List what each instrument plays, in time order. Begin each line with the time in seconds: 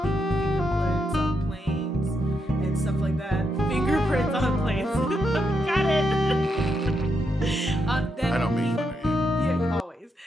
0.03 fingered electric bass G#1, tine electric piano F3 A#3 D#4 G4, tenor saxophone G4
0.30 fingered electric bass G#1
0.45 fingered electric bass G1
0.60 tenor saxophone F4
0.71 fingered electric bass G#1
0.86 tine electric piano F3 A#3 D#4 G4
1.13 fingered electric bass G#1, tenor saxophone D#4
1.54 muted fingered electric bass stroke
1.66 fingered electric bass D#2, tine electric piano F3 A#3 D#4 G4, string machine G4 D#5 C#6
1.81 muted fingered electric bass stroke
1.94 fingered electric bass C#2
2.08 fingered electric bass A#1
2.22 fingered electric bass C#2
2.49 fingered electric bass C#2, tine electric piano F3 A#3 D#4 G4
3.03 fingered electric bass D#2
3.17 muted fingered electric bass stroke
3.31 fingered electric bass G#1, tine electric piano F3 A#3 D#4 G4, string machine G#3 G5 C6
3.59 fingered electric bass G#1, tenor saxophone G#4
3.72 fingered electric bass G1, tenor saxophone F#4
3.87 tenor saxophone G4
3.96 fingered electric bass G#1, tenor saxophone G#4
4.05 tenor saxophone G4
4.14 tine electric piano F3 A#3 D#4 F4, tenor saxophone F4
4.28 tenor saxophone C#4
4.40 fingered electric bass G#1, tenor saxophone C4
4.56 tenor saxophone D#3
4.69 tenor saxophone G3
4.81 tenor saxophone A#3, muted fingered electric bass stroke
4.95 fingered electric bass D#2, tine electric piano F3 A#3 D#4 G4, tenor saxophone C4, string machine G4 D#5 C#6
5.07 tenor saxophone D#4, muted fingered electric bass stroke
5.16 tenor saxophone G4
5.21 fingered electric bass C#2, tenor saxophone A#4
5.35 fingered electric bass A#1, tenor saxophone G#4
5.49 fingered electric bass C#2, tenor saxophone G4
5.76 fingered electric bass C#2, tine electric piano F3 A#3 D#4 G4
6.31 fingered electric bass D#2
6.45 muted fingered electric bass stroke
6.57 fingered electric bass G#1, tine electric piano F3 A#3 D#4 G4, string machine C5 A#5
6.86 fingered electric bass G#1
6.99 fingered electric bass G1
7.27 fingered electric bass G#1
7.41 tine electric piano F3 A#3 D#4 F4
7.67 fingered electric bass G#1, tine electric piano G5
7.95 tine electric piano D#5
8.08 muted fingered electric bass stroke
8.22 fingered electric bass A#1, tine electric piano C3 F3 A#3 D#4, tenor saxophone A#3, flute A#4
8.50 fingered electric bass A#2
8.77 tenor saxophone D4, flute D5
8.91 muted fingered electric bass stroke
9.04 fingered electric bass A#1, tine electric piano C3 F3 A#3 D#4, tenor saxophone D#4, flute D#5
9.46 fingered electric bass F2
9.59 tenor saxophone A#3, flute A#4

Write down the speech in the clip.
leaving fingerprints on planes and stuff like that. Fingerprints on planes. Got it. uh, then I don't make he- fun of you. Yeah, always.